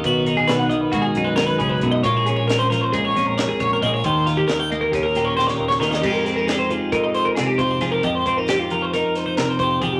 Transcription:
<<
  \new Staff \with { instrumentName = "Clean electric guitar" } { \time 9/8 \key f \minor \tempo 4. = 90 ces''8 bes'16 aes'16 ces''16 ges''16 ees''16 ces''16 ges'16 aes'8 ces''16 bes'16 ces''16 aes'16 ces''16 aes'16 ees''16 | des''8 aes'16 des''16 bes'16 c''16 bes'16 c''16 aes'16 des''8 bes'16 des''16 aes'16 des''16 bes'16 ees''16 des''16 | c''8 bes'16 g'16 bes'16 g''16 ees''16 bes'16 g'16 bes'8 des''16 c''16 des''16 bes'16 des''16 bes'16 ees''16 | g'16 bes'16 aes'16 bes'16 aes'16 c''16 aes'8 bes'16 ees''16 c''16 bes'16 aes'16 g'16 c''8 aes'16 bes'16 |
ees''16 c''16 c''16 bes'16 g'16 f'16 bes'16 c''16 bes'8 c''16 c''16 bes'16 c''16 c''8 aes'16 g'16 | }
  \new Staff \with { instrumentName = "Clean electric guitar" } { \time 9/8 \key f \minor << { ges'8 ees'4. aes8 ees'2 | f'16 aes'16 des'4. aes8 des'8 bes'4 aes'8 | g'8 f'16 g'4~ g'16 des'8 g'8 g'4 f'16 g'16 | <f aes ees' g'>8 c'16 ees'16 g'4 ees'4. f'16 g'16 f'16 g'16 |
g'8 c'16 ees'16 g'4 ees'4. g'8 g'8 | } \\ { <ces ees>4. ees4 ges,8 ees8 des8 ces8 | bes,4. f4 f,4. bes,8 | ees4. bes4 bes,4. ees8 | f,4. f4. c4 f,8 |
f,4. f4. c4 f,8 | } >> }
  \new Staff \with { instrumentName = "Picked electric bass" } { \clef bass \time 9/8 \key f \minor ces,4 ces,4 ces,4. ces,8 ges,8 | bes,,2 bes,,4. bes,,8 bes,,8 | ees,4 ees,4 ees,4. ees,8 ees,8 | f,2 f,4. f,8 f8 |
f,8 f,2 r4 f,8 f,8 | }
  \new DrumStaff \with { instrumentName = "Drums" } \drummode { \time 9/8 <hh bd>8 hh8 <hh sn>8 hh8 <hh bd>8 hh8 <hh sn>8 <hh bd>8 <hh bd>8 | <hh bd>8 hh8 <hh sn>8 <hh sn>8 <hh bd>8 <hh sn>8 <hh sn>8 <hh bd>8 <hh bd>8 | <hh bd>8 <hh sn>8 <hh sn>8 hh8 <hh bd sn>8 <hh sn>8 sn16 sn8 sn16 sn16 sn16 | <cymc bd>8 <hh sn>8 <hh sn>8 hh8 <hh bd>8 hh8 <hh sn>8 <hh bd>8 <hh bd sn>8 |
<hh bd>8 <hh bd>8 <hh sn>8 hh8 <hh sn>8 <hh sn>8 <hh sn>8 <hh bd>8 <hh bd>8 | }
>>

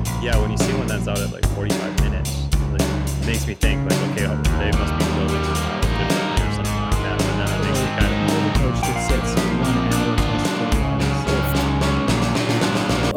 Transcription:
<<
  \new Staff \with { instrumentName = "Electric slide guitar" } { \time 4/4 \key bes \dorian \tempo 4 = 110 r1 | r1 | r1 | r1 |
g''16 f''16 c''16 bes'16 g'16 f'16 c'8 d'4 r4 | r1 | }
  \new Staff \with { instrumentName = "Overdriven electric guitar" } { \time 4/4 \key bes \dorian r1 | r1 | ees,8 g8 ees8 g8 bes8 ees'8 bes8 aes,8 | aes,8 aes8 ees8 aes8 c'8 ees'8 c'8 bes,8 |
bes,8 bes8 f8 bes8 d'8 f'8 d'8 des8 | des8 des'8 aes8 des'8 bes,8 f'8 d'8 bes8 | }
  \new Staff \with { instrumentName = "Overdriven electric guitar" } { \clef bass \time 4/4 \key bes \dorian r1 | r1 | ees,8 ees8 g8 ees8 g8 bes8 ees'8 aes,8 | aes,8 ees8 aes8 ees8 aes8 c'8 ees'8 bes,8 |
bes,8 f8 bes8 f8 bes8 d'8 f'8 des8 | des8 aes8 des'8 aes8 bes,8 d'8 f'8 bes8 | }
  \new Staff \with { instrumentName = "Picked electric bass" } { \clef bass \time 4/4 \key bes \dorian bes,,8 bes,,2 aes,,8 r8 des,8~ | des,8 des,2 des4 d,8 | ees,8 ees,2 a,,8 r8 aes,,8~ | aes,,8 aes,,2 aes,4 bes,,8 |
bes,,8 bes,,2 aes,,8 r8 des,8~ | des,8 des,4. bes,,8 bes,4 bes,,8 | }
  \new DrumStaff \with { instrumentName = "Drums" } \drummode { \time 4/4 hh8 <hh bd>8 <hh sn>8 hh8 hh8 <hh bd>8 <hh sn>8 <hh bd>8 | hh8 <hh bd>8 <hh sn>8 hh16 sn16 hh8 <hh bd>8 <hh sn>8 hh8 | <hh bd>8 <hh bd>8 <hh sn>8 hh16 sn16 hh8 <hh bd>8 <hh sn>8 <hh bd>8 | hh8 <hh bd>8 <hh sn>8 hh16 sn16 hh8 <hh bd>8 <hh sn>8 <hh bd>8 |
hh8 <hh bd>8 <hh sn>8 hh8 hh8 <hh bd>8 <hh sn>8 <hh bd>8 | sn8 sn8 sn8 sn8 sn16 sn16 sn16 sn16 sn16 sn16 sn16 sn16 | }
>>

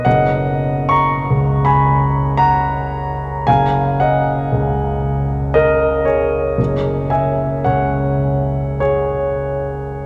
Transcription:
<<
  \new Staff \with { instrumentName = "Grand piano" } { \time 3/4 \key fis \mixolydian \tempo 4 = 55 \tuplet 3/2 { <dis'' fis''>4 <ais'' cis'''>8~ <ais'' cis'''>8 <gis'' b''>4 } <fis'' ais''>4 | <eis'' gis''>8 <dis'' fis''>4. <ais' dis''>8 <gis' cis''>8~ | <gis' cis''>8 <e'' gis''>8 <cis'' fis''>4 <gis' cis''>4 | }
  \new Staff \with { instrumentName = "Grand piano" } { \clef bass \time 3/4 \key fis \mixolydian fis,,4 cis,2 | fis,,4 cis,2 | fis,,4 cis,2 | }
>>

